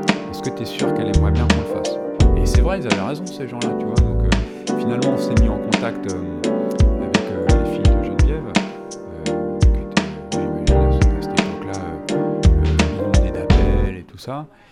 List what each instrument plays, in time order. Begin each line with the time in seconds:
Already playing: upright piano D3 D#3 G3 A#3 D4 F4 G4
0.08 snare, closed hi-hat
0.44 shaker
0.79 upright piano D3 G3 A#3 D4 F4, closed hi-hat
0.86 upright piano D#3
1.14 fingered electric bass D#2, closed hi-hat, shaker
1.35 snare
1.50 upright piano D4 A#4, snare, closed hi-hat
1.70 upright piano D#4 C5
1.84 upright piano F4 D5, closed hi-hat, shaker
2.04 upright piano D4 A#4
2.19 fingered electric bass E1, upright piano D3 G3 A3 B3 F#4, kick, closed hi-hat
2.54 kick, shaker
2.90 snare, closed hi-hat
3.27 shaker
3.62 upright piano D3 G3 A3 B3 F#4, closed hi-hat
3.96 fingered electric bass A1, kick, shaker
4.32 snare, closed hi-hat
4.67 upright piano D3 G3 A3 B3 F#4, closed hi-hat, shaker
5.01 upright piano D3 G3 A3 B3 C#4, closed hi-hat
5.37 kick, shaker
5.73 snare, closed hi-hat
6.09 shaker
6.43 upright piano D3 F#3 A3 B3 C#4, closed hi-hat
6.50 upright piano G3
6.79 upright piano G3 E4, kick, shaker
6.99 upright piano B3 G4
7.14 upright piano C#4 A4, snare, closed hi-hat
7.35 upright piano D4 B4
7.47 upright piano D#3 G3 A#3 D4 F4, kick, closed hi-hat, shaker
7.84 upright piano D#3 G3 A#3 D4 F4, kick, closed hi-hat
8.19 kick, shaker
8.55 snare, closed hi-hat
8.91 shaker
9.24 upright piano D#3 G3 A#3 D4 F4, closed hi-hat
9.61 kick, shaker
9.97 snare, closed hi-hat
10.31 upright piano D#3 G3 A#3 D4 F4, closed hi-hat, shaker
10.67 fingered electric bass C2, upright piano D3 G3 A#3 D4 G4, closed hi-hat
10.75 upright piano D#3
11.02 kick, shaker
11.37 snare, closed hi-hat
11.74 shaker
12.08 upright piano D3 G3 A#3 D4 F4, closed hi-hat
12.15 upright piano D#3
12.43 fingered electric bass D#2, kick, closed hi-hat, shaker
12.65 snare
12.79 upright piano D4 A#4, snare, closed hi-hat
12.99 upright piano D#4 C5
13.13 upright piano F4 D5, kick, closed hi-hat, shaker
13.33 upright piano D4 A#4
13.50 fingered electric bass E1, upright piano D3 G3 A3 B3 F#4, kick, snare